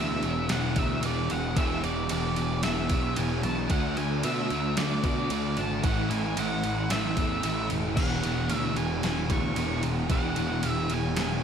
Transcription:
Already playing: D2 E2 B2 E3
0.00 E3 B3 D4 G#4 E5
0.23 E1 B3 D4 G#4, ride
0.49 E1 E2 B2 E3 F#5, snare, ride
0.76 D2 B2 E3 B3 D4 G#4 E5, kick, ride
1.02 E1 E2 B2 E3 B3 D4 G#4 D5, ride
1.29 E1 B2 E3 F#5, snare, ride
1.56 E1 E2 B2 E3 B3 D4 G#4 E5, kick, ride
1.82 E1 B2 E3 B3 D4 G#4 D5, ride
2.08 E1 E2 B2 E3 B3 D5, ride
2.13 D4 G#4
2.36 E1 B3 D4 G#4, ride
2.63 E1 E2 B2 E3 E5, snare, ride
2.89 B1 B2 E3 B3 D4 G#4, kick, ride
3.16 E1 E2 B2 E3 B3 D4 G#4 G#5, ride
3.42 B1 B2 E3 A5, snare, ride
3.69 D2 D3 A3 D4 F#5, kick, ride
3.73 F#4
3.95 D2 A3 D4 F#4 G#5, ride
4.00 A3
4.22 B2 D3 A3 D4 E5, ride
4.26 F#4
4.50 D2 A3 D4 F#4, ride
4.77 D2 D3 A3 D4 D5, snare, ride
5.02 B2 A3 D4 F#4 D5, kick, ride
5.07 A3
5.29 D2 D3 A3 D4, ride
5.33 F#4 D5
5.56 G#1 A3 D4 A5, snare, ride
5.83 A1 A2 E3 A3 C#4 E4 F#5, kick, ride
6.09 A1 E3 A3 C#4 E4 G#5, ride
6.13 A3
6.24 G#5
6.36 A1 A2 E3 A3 C#4 E4 F#5, ride
6.64 A1 A3 C#4 E4, ride
6.90 A1 A2 E3 A3 E5, snare, ride
7.16 E2 E3 A3 C#4 E4, kick, ride
7.43 A1 A2 E3 A3 C#4 E4, ride
7.69 E1 E3 A3, ride
7.96 E1 E2 B2 E3 B3 D4 G#4 F#5, kick, crash
8.23 E1 B2 E3 B3 D4 G#4, ride
8.49 D2 E2 B2 E3 B3 D4 G#4, ride
8.57 E5
8.76 E1 B3 D4 G#4 G#5, ride
9.03 E1 E2 B2 E3 G#5, snare, ride
9.29 D2 B2 E3 B3 D4 G#4 C#6, kick, ride
9.56 E1 E2 B2 E3 B3 D4 G#4, ride
9.82 E1 B2 E3, ride
10.09 E1 E2 B2 E3 B3 D4 G#4 F#5, kick, ride
10.35 E1 B2 E3 D4 G#4, ride
10.40 B3
10.62 E1 E2 B2 E3 B3 D4, ride
10.66 G#4
10.72 E5
10.90 E1 B3 D4 G#4 G#5, ride
11.16 E1 E2 B2 E3 G#5, snare, ride

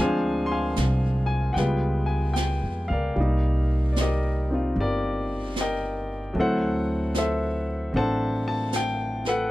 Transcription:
Already playing: D2 G#5
0.00 F3 G#3 C4 D4 C5 F5
0.46 C6
0.51 F5 G#5
0.76 C2, snare, hi-hat pedal
1.26 G#5
1.53 C#2 F#5 G5, brush sweep, snare
1.57 G3 G#3 B3 F4 B4
2.06 G#5
2.34 G5, snare, hi-hat pedal
2.63 F2
2.88 C#2 D5 F5
2.92 A#4
3.16 C2 G3 A#3, brush sweep
3.20 D#4
3.93 D5, snare, hi-hat pedal
4.01 G4 A#4 D#5
4.50 C4 D#4 F4
4.76 G1, brush sweep
4.80 G4 A#4 D5
5.56 snare, hi-hat pedal
5.60 A#4 D#5 G5
6.33 D2 F#3 A3 C4, brush sweep
6.39 E4 A4 C5 F#5
7.14 A4 C5 E5, snare, hi-hat pedal
7.93 A1 C4 D4 A4 C5 F#5, brush sweep
7.97 A5
8.48 A5
8.73 G5, snare, hi-hat pedal
9.25 A4 B4, snare
9.29 F#5

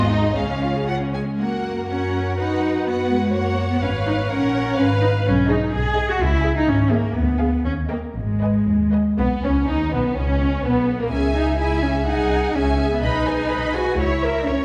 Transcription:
Already playing: G#1 G#2 F4 D#5
0.10 D#4
0.22 G#4
0.35 C#2 C#3 G#3 C#4 F5
0.48 C#4
0.61 F4
0.75 G#4
0.87 F4 F#5
1.00 C#4
1.14 G#3 G#5
1.26 C#4
1.39 F#2 A#3 F#4 A#4 F#5
1.88 C#4 F#4 A#4 F#5
2.36 D#4 F#4 B4 F#5
2.85 B3 F#4 B4 F#5
3.10 G#3
3.32 F#2 A#3 F#4 C#5 F#5
3.71 B3
3.82 G#1 C#4 B4 C#5 F5
4.06 D#4
4.30 A#1 C#4 A#4 C#5 F#5
4.77 G#1 C#4 B4 F5
5.01 D#4
5.25 B1 C#4
5.48 D#4 G#4 D#5 G#5
5.72 B1 G#4
5.96 G#4 D#5 G#5
6.09 F#4
6.20 C#2 E4
6.43 G#4 E5 G#5
6.56 D#4
6.67 G#1 C#4
6.91 A#3 G#4 E5 G#5
7.15 D2 B3
7.39 G#4 F5 G#5
7.64 D#2 C#4
7.89 A#3 A#4 D#5 G5
8.15 G#1 G#3
8.41 B4 D#5 G#5
8.67 D#2
8.94 B4 D#5 G#5
9.18 B1 B3
9.44 C#2 C#4
9.68 D#2 D#4
9.93 B1 B3
10.17 C#2 C#4
10.64 B1 B3
11.00 A#1 A#3
11.11 C#2 C#4 G#4 E5 G#5
11.35 D#4
11.59 E4 G#4 E5 G#5
11.83 C#4
12.06 C2 D#4 G#4 F#5 G#5
12.54 C#2 C#4 G#4 E5 G#5
12.92 B3
13.02 B1 D#4 B4 D#5 B5
13.27 G#4 B4 G#5
13.50 B1 B4 D#5 B5
13.74 F#4 G#4 B4 G#5
13.98 C#2 E4 C#5
14.23 A#4 E5
14.47 C#2 C#4 C#5

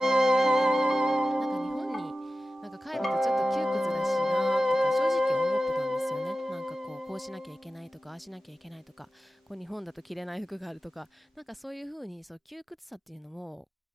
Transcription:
Already playing: C3 G3 C4 C5 C6
0.44 D4
0.90 G4, high woodblock
1.94 high woodblock, low woodblock
2.93 C3 D5
2.98 G3
3.04 C4 C5 C6, high woodblock

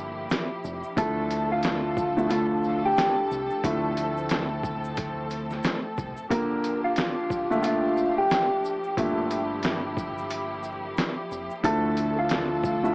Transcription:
Already playing: G1 A#2 D3 F3 A3 E4 G4
0.30 snare, closed hi-hat, shaker
0.64 F1, shaker
0.84 shaker
0.97 D2 A2 D3 F3 A3 D4 A4, kick, closed hi-hat, shaker
1.31 closed hi-hat, shaker
1.52 F4
1.63 snare, closed hi-hat, shaker
1.97 kick, shaker
2.17 A2 D3 F3 A3, shaker
2.29 A2 D3 F3 A3 F4, closed hi-hat, shaker
2.63 shaker
2.85 G4
2.97 snare, closed hi-hat, shaker
3.31 C2, shaker
3.50 shaker
3.63 D2 A2 D3 F3 A3 C4, kick, closed hi-hat, shaker
3.97 closed hi-hat, shaker
4.17 shaker
4.29 snare, closed hi-hat, shaker
4.63 kick, shaker
4.85 shaker
4.96 kick, closed hi-hat, shaker
5.30 closed hi-hat, shaker
5.50 snare, shaker
5.64 snare, closed hi-hat, shaker
5.98 C2, kick, shaker
6.17 shaker
6.30 A#2 D3 F3 A#3 D4 G4 A#4, kick, closed hi-hat, shaker
6.64 closed hi-hat, shaker
6.84 F4
6.96 snare, closed hi-hat, shaker
7.30 kick, shaker
7.50 A#2 D3 F3 A3, shaker
7.62 A#2 D3 F3 A3 F4, closed hi-hat, shaker
7.97 shaker
8.18 G4
8.30 snare, closed hi-hat, shaker
8.64 shaker
8.84 shaker
8.97 G1 A#2 D3 F3 A3 E4, kick, closed hi-hat, shaker
9.31 closed hi-hat, shaker
9.63 snare, closed hi-hat, shaker
9.97 kick, shaker
10.18 shaker
10.30 closed hi-hat, shaker
10.63 shaker
10.97 snare, closed hi-hat, shaker
11.31 F1, shaker
11.50 shaker
11.63 D2 A2 D3 F3 A3 D4 A4, kick, closed hi-hat, shaker
11.97 closed hi-hat, shaker
12.19 F4
12.29 snare, closed hi-hat, shaker
12.64 kick, shaker
12.83 A2 D3 F3 A3, shaker

